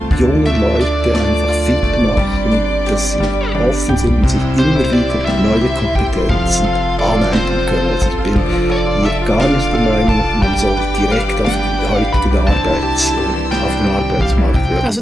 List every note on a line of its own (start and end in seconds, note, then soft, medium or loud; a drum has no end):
0.00 0.13 C3 medium
0.00 0.13 A3 medium
0.00 0.11 C4 soft
0.00 0.11 F4 medium
0.00 2.13 F4 medium
0.00 0.10 A4 medium
0.00 0.12 A4 medium
0.00 0.13 C5 soft
0.00 2.13 A5 medium
0.10 1.79 D2 loud
0.10 0.45 D3 medium
0.10 2.13 D3 medium
0.10 0.44 F3 medium
0.10 0.45 D4 medium
0.10 0.46 F4 medium
0.10 0.46 A4 medium
0.10 4.19 D5 medium
0.10 4.19 D6 medium
0.10 kick loud
0.10 closed hi-hat medium
0.45 0.63 F3 soft
0.45 1.12 A3 soft
0.45 0.63 D4 soft
0.45 0.62 F4 medium
0.45 0.61 A4 medium
0.45 0.80 E5 medium
0.45 closed hi-hat soft
0.62 0.97 D4 soft
0.62 0.97 F4 soft
0.62 0.96 A4 medium
0.81 2.14 D4 medium
0.81 1.15 D5 medium
0.81 closed hi-hat medium
0.97 1.13 D4 soft
0.97 1.13 F4 soft
0.97 1.13 A4 soft
1.13 1.48 D3 medium
1.13 1.46 F3 medium
1.13 1.81 A3 soft
1.13 1.47 D4 medium
1.13 1.47 F4 medium
1.13 1.48 A4 medium
1.13 3.52 D5 medium
1.13 snare medium
1.13 closed hi-hat medium
1.47 1.65 F3 medium
1.47 1.65 D4 medium
1.47 2.15 F4 soft
1.47 1.64 F4 medium
1.47 1.64 A4 medium
1.47 closed hi-hat soft
1.65 2.00 D4 soft
1.65 1.99 F4 soft
1.65 1.98 A4 soft
1.83 2.15 F1 medium
1.83 2.16 A3 soft
1.83 kick medium
1.83 closed hi-hat medium
2.00 2.16 D4 soft
2.00 2.17 F4 soft
2.00 2.17 A4 medium
2.16 3.16 G1 loud
2.16 2.51 G2 medium
2.16 2.51 D3 medium
2.16 2.49 G3 medium
2.16 3.17 G3 medium
2.16 2.50 C4 medium
2.16 2.50 D4 medium
2.16 4.21 G4 medium
2.16 2.50 G4 medium
2.16 3.19 C6 medium
2.16 kick loud
2.16 closed hi-hat medium
2.50 2.68 G3 medium
2.50 2.68 C4 medium
2.50 2.68 D4 medium
2.50 3.19 D4 soft
2.50 2.67 G4 medium
2.50 closed hi-hat soft
2.68 3.02 G3 soft
2.68 3.02 C4 medium
2.68 3.01 D4 medium
2.68 3.00 G4 medium
2.86 3.20 G4 medium
2.86 closed hi-hat medium
3.02 3.18 G3 soft
3.02 3.20 C4 soft
3.02 3.19 D4 soft
3.02 3.20 G4 medium
3.19 3.85 G1 loud
3.19 3.54 G2 medium
3.19 3.54 D3 medium
3.19 3.52 G3 medium
3.19 4.20 G3 medium
3.19 3.52 B3 medium
3.19 3.53 D4 medium
3.19 3.54 G4 medium
3.19 4.23 B5 medium
3.19 snare soft
3.53 3.71 G3 medium
3.53 3.71 B3 medium
3.53 4.21 D4 soft
3.53 3.70 D4 medium
3.53 3.69 G4 medium
3.53 3.87 D5 medium
3.53 high tom medium
3.70 4.06 G3 soft
3.70 4.05 B3 soft
3.70 4.05 D4 medium
3.70 4.04 G4 medium
3.89 4.21 B1 medium
3.89 4.22 G4 medium
3.89 4.21 G5 medium
3.89 mid tom medium
4.05 4.22 G3 soft
4.05 4.23 B3 medium
4.05 4.23 D4 medium
4.05 4.23 G4 medium
4.05 floor tom medium
4.23 5.91 C2 loud
4.23 4.92 C3 medium
4.23 6.25 C3 medium
4.23 4.90 G3 medium
4.23 4.92 C4 medium
4.23 4.92 E4 medium
4.23 6.28 G4 medium
4.23 4.92 G4 medium
4.23 8.32 C5 medium
4.23 6.28 E5 medium
4.23 8.32 C6 medium
4.23 kick loud
4.23 crash medium
4.41 4.73 E4 soft
4.58 4.91 G4 soft
4.58 4.94 C5 medium
4.58 ride soft
4.75 5.08 E4 medium
4.91 5.26 G3 medium
4.91 5.26 C4 medium
4.91 5.25 E4 medium
4.91 5.60 G4 medium
4.91 5.25 G4 medium
4.91 5.25 D5 medium
4.91 ride soft
5.10 5.42 E4 medium
5.26 5.96 C3 soft
5.26 5.95 G3 medium
5.26 6.27 G3 medium
5.26 5.96 C4 medium
5.26 5.94 E4 medium
5.26 5.93 G4 medium
5.26 5.97 E5 medium
5.26 snare loud
5.26 ride medium
5.44 5.77 E4 medium
5.61 5.94 G4 soft
5.61 ride soft
5.79 6.12 E4 medium
5.94 6.28 G1 medium
5.94 6.29 C4 soft
5.94 6.30 E4 soft
5.94 6.29 G4 soft
5.94 6.29 G4 medium
5.94 6.05 G5 medium
5.94 kick medium
5.94 ride soft
6.13 6.30 E4 soft
6.29 7.97 F1 loud
6.29 6.98 F3 medium
6.29 8.32 F3 medium
6.29 6.98 C4 medium
6.29 10.38 F4 medium
6.29 6.99 F4 medium
6.29 10.38 A4 medium
6.29 7.00 A4 medium
6.29 6.94 F5 loud
6.29 kick loud
6.29 ride medium
6.48 6.79 F4 soft
6.64 6.97 A4 medium
6.64 ride soft
6.80 7.15 F4 medium
6.98 7.33 F3 medium
6.98 7.33 C4 medium
6.98 7.33 F4 medium
6.98 7.66 A4 medium
6.98 7.32 A4 medium
6.98 7.34 D5 medium
6.98 ride medium
7.16 7.49 F4 medium
7.32 8.35 F3 medium
7.32 8.32 C4 medium
7.32 8.02 C4 medium
7.32 8.03 F4 medium
7.32 8.02 A4 medium
7.32 8.06 C5 medium
7.32 snare loud
7.32 ride medium
7.50 7.82 F4 medium
7.67 8.00 A4 medium
7.67 ride soft
7.84 8.17 F4 soft
8.01 8.34 G1 medium
8.01 8.35 C4 soft
8.01 8.35 F4 soft
8.01 8.35 A4 medium
8.01 8.36 A4 soft
8.01 kick medium
8.01 ride soft
8.19 8.35 F4 medium
8.35 10.04 F1 loud
8.35 10.38 F3 medium
8.35 9.04 F3 medium
8.35 9.05 D4 medium
8.35 9.05 F4 loud
8.35 9.05 A4 medium
8.35 14.50 D5 medium
8.35 12.44 D6 medium
8.35 kick loud
8.35 ride medium
8.52 8.85 F4 medium
8.70 9.01 A4 medium
8.70 9.06 D5 medium
8.70 ride soft
8.86 9.20 F4 medium
9.03 9.39 F3 medium
9.03 9.39 D4 medium
9.03 9.39 F4 medium
9.03 9.72 A4 medium
9.03 9.39 A4 medium
9.03 9.15 E5 medium
9.03 ride medium
9.22 9.54 F4 medium
9.38 10.09 F3 medium
9.38 10.39 D4 medium
9.38 10.09 D4 medium
9.38 10.07 F4 medium
9.38 10.06 A4 medium
9.38 10.11 F5 medium
9.38 snare loud
9.38 ride medium
9.55 9.88 F4 medium
9.73 10.05 A4 soft
9.73 ride soft
9.90 10.23 F4 soft
10.07 10.40 F1 medium
10.07 10.41 D4 soft
10.07 10.42 F4 soft
10.07 10.41 A4 medium
10.07 10.42 A4 medium
10.07 10.42 A5 medium
10.07 kick medium
10.07 ride medium
10.24 10.41 F4 soft
10.42 12.10 G1 loud
10.42 11.11 G2 medium
10.42 11.45 D3 medium
10.42 12.44 G3 medium
10.42 11.10 G3 medium
10.42 11.10 D4 medium
10.42 11.11 G4 medium
10.42 12.47 G4 medium
10.42 11.11 B4 medium
10.42 11.13 G5 medium
10.42 12.46 B5 medium
10.42 kick loud
10.42 ride medium
10.59 10.93 G4 soft
10.77 11.09 B4 medium
10.77 ride soft
10.94 11.27 G4 soft
11.10 11.44 G3 medium
11.10 11.44 G4 medium
11.10 11.77 B4 soft
11.10 11.43 B4 medium
11.10 11.21 F5 medium
11.10 ride medium
11.28 11.60 G4 medium
11.44 12.14 G2 medium
11.44 12.47 D3 soft
11.44 12.15 G3 medium
11.44 12.45 D4 medium
11.44 12.14 D4 medium
11.44 12.13 G4 medium
11.44 12.12 B4 medium
11.44 11.98 G5 loud
11.44 snare loud
11.44 ride medium
11.62 11.94 G4 soft
11.79 12.12 B4 soft
11.79 ride soft
11.95 12.29 G4 medium
11.95 12.16 F5 loud
12.13 12.46 B1 medium
12.13 12.47 G3 soft
12.13 12.47 D4 soft
12.13 12.47 G4 soft
12.13 12.48 B4 soft
12.13 12.47 B4 soft
12.13 12.22 B5 medium
12.13 kick medium
12.13 ride soft
12.31 12.48 G4 medium
12.47 14.16 C2 loud
12.47 13.16 C3 medium
12.47 13.17 E3 medium
12.47 13.15 G3 medium
12.47 14.50 C4 medium
12.47 13.16 C4 medium
12.47 13.16 D4 medium
12.47 14.52 G4 medium
12.47 13.17 G4 medium
12.47 13.51 A5 loud
12.47 14.53 C6 medium
12.47 14.52 E6 medium
12.47 kick loud
12.47 ride medium
12.65 12.98 E4 medium
12.83 13.16 G4 medium
12.83 ride soft
13.00 14.33 E4 medium
13.16 13.51 G3 medium
13.16 13.50 C4 medium
13.16 13.50 D4 medium
13.16 13.84 G4 medium
13.16 13.49 G4 medium
13.16 ride soft
13.34 14.51 E3 medium
13.50 14.20 C3 medium
13.50 14.20 E3 medium
13.50 14.51 G3 medium
13.50 14.20 G3 medium
13.50 14.21 C4 medium
13.50 14.19 D4 medium
13.50 14.19 G4 medium
13.50 14.22 G5 medium
13.50 snare loud
13.50 ride medium
13.67 14.51 D4 medium
13.86 14.19 G4 medium
13.86 ride soft
14.20 14.52 B1 medium
14.20 14.55 G3 soft
14.20 14.55 C4 soft
14.20 14.55 D4 medium
14.20 14.54 G4 medium
14.20 14.30 F5 medium
14.20 kick medium
14.20 ride soft
14.37 14.54 E4 medium
14.54 14.90 C2 loud
14.54 14.90 C3 medium
14.54 14.90 G5 medium
14.54 kick loud
14.54 ride medium
14.72 14.90 C4 soft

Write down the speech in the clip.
jungen Leute einfach fit machen, dass sie offen sind und sich immer wieder neue Kompetenzen aneignen können. Also ich bin hier gar nicht der Meinung, man soll direkt auf die heutigen Arbeits, äh, auf den Arbeitsmarkt reagieren. Also